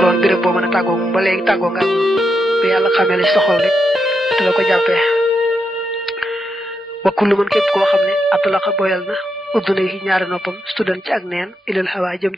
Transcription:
Already playing: A#3 F4 C5 D5
1.82 G4
2.17 A#4
3.24 D#5
3.59 D5
3.95 C5
4.31 A#4
7.52 D5

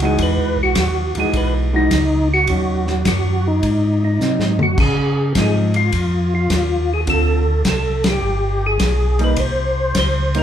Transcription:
Already playing: C#2
0.00 E3 G#3 D#4 F#4, ride
0.05 G#4
0.19 E2, kick, ride
0.23 B4
0.37 D#2
0.56 B1
0.63 F#4
0.75 D#2, kick, snare, hi-hat pedal, ride
1.15 D#2 E3 G#3 D#4 F#4, ride
1.20 G#4
1.33 B1 B4, kick, ride
1.73 E3 G#3 D#4 F#4
1.90 C#2, kick, snare, hi-hat pedal, ride
2.34 F#4
2.47 D#2 D#3 F#3 C#4, kick, ride
2.87 snare
3.05 F#2 F#4, kick, snare, hi-hat pedal, ride
3.47 D#4
3.62 G#2, kick, ride
4.05 D#4
4.19 C3 F#3 C4 D#4, snare, hi-hat pedal
4.39 G#2, snare
4.58 F#2, mid tom
4.63 F#4
4.77 C#3 G#4, kick, crash
5.35 G#2 F3 C4 D#4 G#4, kick, snare, hi-hat pedal, ride
5.74 F4, ride
5.92 F2, kick, ride
6.35 F4
6.50 D#2, kick, snare, hi-hat pedal, ride
6.94 G#4
7.07 D2 D3 C4 F4 A4, kick, ride
7.64 C2, kick, snare, hi-hat pedal, ride
7.69 A4
8.04 snare, ride
8.09 G4
8.21 G1
8.67 G#4
8.79 B1, kick, snare, hi-hat pedal, ride
9.19 G3 A#3 D#4, ride
9.24 B4
9.36 C2 C5, kick, ride
9.95 C#2 C5, kick, snare, hi-hat pedal, ride
10.35 G3 A#3 D#4, ride
10.39 A#4

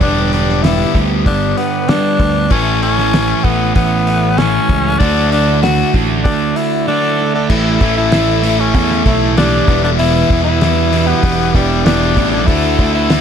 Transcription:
0.01 E1 G2 D3 G3 B3 D4 G4, kick, open hi-hat
0.33 D4, open hi-hat
0.49 snare
0.63 G3 B3 D4 E4 G4, snare, open hi-hat
0.94 D2 G2 D3 G3, kick, open hi-hat
1.26 G1 D4, kick, open hi-hat
1.57 G3 B3 D4 G4, open hi-hat
1.88 G2 D3 G3 B3 D4 G4, snare, open hi-hat
2.20 D2 G3 B3 D4 G4, kick, open hi-hat
2.50 A1 A2 E3 A3 C#4 E4 A4, kick, open hi-hat
2.82 C#4, open hi-hat
2.98 snare
3.13 E3 A3 C#4 E4, snare, open hi-hat
3.44 A1 A2 E3 A3 B3, kick, open hi-hat
3.75 A1 B3, kick, open hi-hat
4.07 A3 C#4 E4, open hi-hat
4.38 A2 E3 A3 C#4 E4, snare, open hi-hat
4.69 C#2 A3 C#4 E4, kick, open hi-hat
4.99 D2 D3 F#3 A3 D4 E4 F#4, kick, open hi-hat
5.32 D4, open hi-hat
5.62 F#3 A3 D4 E4 F#4, snare, open hi-hat
5.94 A1 D3 A3 D4, kick, open hi-hat
6.24 D2 D4, kick, open hi-hat
6.56 A3 D4 E4, open hi-hat
6.87 D3 F#3 A3 D4 E4 A4
7.19 A3 D4 E4
7.35 D4 A4
7.50 A1 A2 E3 A3 C#4 E4 A4, kick, crash
7.81 A1 A2 E3 A3 C#4 E4, kick, open hi-hat
7.97 E4 A4
8.11 A2 E3 A3 C#4 E4, snare, open hi-hat
8.43 A2 E3 A3 C#4 E4, open hi-hat
8.60 C#4 A4
8.74 E2 A2 E3 A3 C#4 E4, kick, open hi-hat
8.91 snare
9.05 B1 A2 E3 A3 C#4 E4, kick, open hi-hat
9.37 A2 E3 A3 C#4 D4 E4 G4, snare, open hi-hat
9.68 E1 E2 B2 E3 G3 B3 E4, kick, open hi-hat
9.84 D4 A4
9.98 E2 B2 E3 G3 B3 E4 B4, open hi-hat
10.30 E2 B2 E3 G3 B3 E4, kick, open hi-hat
10.44 E4 B4
10.61 E2 B2 E3 G3 B3 E4, snare, open hi-hat
10.91 E2 B2 E3 G3 B3 E4, open hi-hat
11.07 B3 G4
11.23 E1 E2 B2 E3 G3 B3 E4, kick, open hi-hat
11.54 E1 E2 B2 E3 G3 B3 D4 E4, kick, open hi-hat
11.85 E2 B2 E3 G3 B3 D4 E4 G4, snare, open hi-hat
12.16 A1 E2 B2 E3 G3 B3 E4, kick, open hi-hat
12.31 D4 A4
12.46 D2 D3 A3 D4 E4 F#4 A4, kick, open hi-hat
12.79 D2 D3 A3 D4 F#4, kick, open hi-hat
12.94 E4 B4
13.10 D3 A3 D4 F#4, snare, open hi-hat

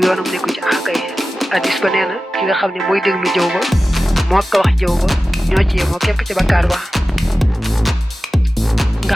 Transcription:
0.03 A1 C4 E4 A4, kick, snare
0.16 closed hi-hat
0.26 snare, open hi-hat
0.39 closed hi-hat
0.49 kick, snare
0.62 C4 E4 A4, closed hi-hat
0.72 snare, open hi-hat
0.85 closed hi-hat
0.95 C2 C4 E4 A4, kick, snare
1.08 closed hi-hat
1.18 snare, open hi-hat
1.32 A1, closed hi-hat
1.41 kick, snare
1.55 C4 E4 A4, closed hi-hat
1.64 snare, open hi-hat
1.78 A1, closed hi-hat
1.87 C4 E4 A4
2.34 C4 E4 A4
2.80 C4 E4 A4
3.03 C4 E4 A4
3.26 C4 E4 A4, snare
3.39 snare
3.49 C4 E4 A4
3.62 snare
3.72 E1, kick, crash
3.85 closed hi-hat
3.95 clap, open hi-hat
4.09 closed hi-hat
4.18 kick, clap
4.32 closed hi-hat
4.41 open hi-hat
4.55 finger snap, closed hi-hat
4.64 kick
4.78 closed hi-hat
4.87 E1, open hi-hat
5.01 closed hi-hat
5.10 E1, kick, clap
5.24 closed hi-hat
5.34 finger snap, open hi-hat
5.47 closed hi-hat
5.57 E1, kick
5.70 closed hi-hat
5.79 D2, clap, open hi-hat
5.93 closed hi-hat
6.02 kick, clap
6.16 closed hi-hat
6.26 open hi-hat
6.39 E1, finger snap, closed hi-hat
6.49 E2, kick
6.62 closed hi-hat
6.72 clap, open hi-hat
6.85 closed hi-hat
6.95 E1, kick, clap
7.09 closed hi-hat
7.18 E1, finger snap, open hi-hat
7.32 closed hi-hat
7.41 A1, kick
7.55 closed hi-hat
7.64 clap, open hi-hat
7.78 closed hi-hat
7.87 kick, clap
8.01 closed hi-hat
8.10 open hi-hat
8.24 finger snap, closed hi-hat
8.34 kick
8.47 closed hi-hat
8.57 A1, open hi-hat
8.70 closed hi-hat
8.79 A1, kick, clap
8.93 closed hi-hat
9.03 finger snap, open hi-hat

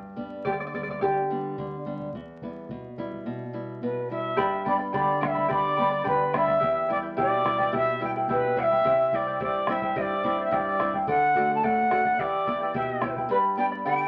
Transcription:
Already playing: G2
0.16 G3 B3 D4, bombo low
0.45 D3 G4 D5, bombo low
0.52 D5
0.60 D5
0.67 D5
0.74 G3 B3 D4 D5, bombo low
0.83 D5
0.88 D5, bombo low
1.01 D3 G4 D5, bombo low
1.30 G3 B3 D4
1.58 D3, bombo low
1.86 G3 B3 D4, bombo low
2.00 bombo low
2.13 E2, bombo low
2.41 G3 B3 E4, bombo low
2.69 B2, bombo low
2.98 G3 B3 E4, bombo low
3.12 bombo low
3.26 B2
3.53 G3 B3 E4
3.82 B2 B4
4.10 G3 B3 E4 E5
4.37 G2 G4 B4 D5 G5 B5, bombo low
4.65 G3 B3 D4 B4 D5 G5 B5, bombo low
4.78 B4 D5 B5
4.93 D3 G4 B4 D5 G5 B5, bombo low
5.21 G3 B3 D4 B4 D5 F#5 G5 B5, bombo rim, bombo low
5.27 E5
5.34 B4 D5 B5, bombo low
5.48 D3 G4 B4 D5 G5 B5, bombo low
5.76 G3 B3 D4 B4 D5 G5 B5, bombo low
5.90 B4 D5 B5
6.04 D3 G4 B4 D5 G5 B5, bombo low
6.33 G3 B3 D4 B4 D5 E5 G5 B5, bombo rim, bombo low
6.47 B4 D5 B5, bombo low
6.60 E2 E4 G4 B4 E5 G5, bombo low
6.88 G3 B3 E4 B4 D5 E5 G5, bombo low
7.03 E4 B4 G5
7.17 B2 E4 G4 B4 D5 E5 G5, bombo low
7.44 G3 B3 E4 B4 E5 G5, bombo rim, bombo low
7.58 E4 B4 G5, bombo low
7.72 B2 E4 G4 B4 E5 G5, bombo low
7.76 E5
8.00 G3 B3 E4 B4 E5 G5, bombo low
8.04 G5
8.16 E4 B4 G5
8.29 B2 E4 G4 B4 E5 G5, bombo low
8.56 G3 B3 E4 B4 E5 F#5 G5, bombo low
8.62 E5
8.71 E4 B4 G5, bombo low
8.84 C3 E4 G4 C5 E5 G5, bombo low
9.12 G3 C4 E4 C5 D5 E5 G5, bombo low
9.27 E4 C5 G5
9.40 G2 E4 G4 C5 D5 E5 G5, bombo low
9.67 G3 C4 E4 C5 E5 G5, bombo rim, bombo low
9.81 E4 C5 G5, bombo low
9.96 G2 E4 G4 C5 D#5 E5 G5, bombo low
10.01 D5
10.23 G3 C4 E4 C5 E5 G5, bombo low
10.38 E4 C5 G5
10.43 E5
10.51 G2 E4 G4 C5 D5 E5 G5, bombo low
10.79 G3 C4 E4 C5 E5 G5, bombo rim, bombo low
10.93 E4 C5 G5, bombo low
11.07 D3 A4 D5 F#5, bombo low
11.34 A3 D4 F#4 A4 D5 F#5, bombo low
11.50 D5 F#5
11.55 A5
11.63 A2 A4 D5 F#5, bombo low
11.91 A3 D4 F#4 A4 D5 F#5, bombo rim, bombo low
12.05 D5 F#5, bombo low
12.19 E3 E4 G4 B4 D5 E5 G5, bombo low
12.47 B3 E4 G4 B4 E5 G5, bombo low
12.61 E4 B4 G5
12.74 B2 E4 G4 B4 E5 G5, bombo low
13.01 B3 E4 G4 B4 E5 G5, bombo rim, bombo low
13.16 E4 B4 G5, bombo low
13.29 G2 G4 B4 D5 G5 B5
13.57 B3 D4 G4 B4 D5 G5 B5
13.71 B4 D5 B5
13.85 D3 G4 B4 D5 G5 B5

